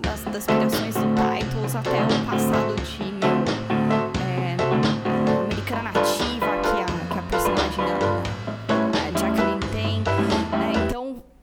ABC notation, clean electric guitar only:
X:1
M:4/4
L:1/16
Q:"Swing" 1/4=88
K:Dmix
V:1 name="Clean electric guitar"
z2 [D,A,CF] z2 [D,A,CF] z4 z [D,A,CF] z [D,A,CF] z2 | z2 [D,A,CF] z2 [D,A,CF] z4 z [D,A,CF] z [D,A,CF] z2 | z2 [G,D=FB] z2 [G,DFB] z4 z [G,DFB] z [G,DFB] z2 | z2 [A,,G,^CE] z2 [A,,G,CE] z4 z [A,,G,CE] z [A,,G,CE] z2 |]